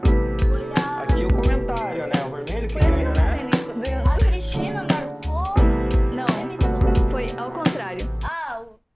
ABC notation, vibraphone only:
X:1
M:4/4
L:1/16
Q:"Swing 16ths" 1/4=87
K:Amix
V:1 name="Vibraphone"
B2 A4 B4 =c2 z4 | c2 B4 c4 d3 z3 | z16 |]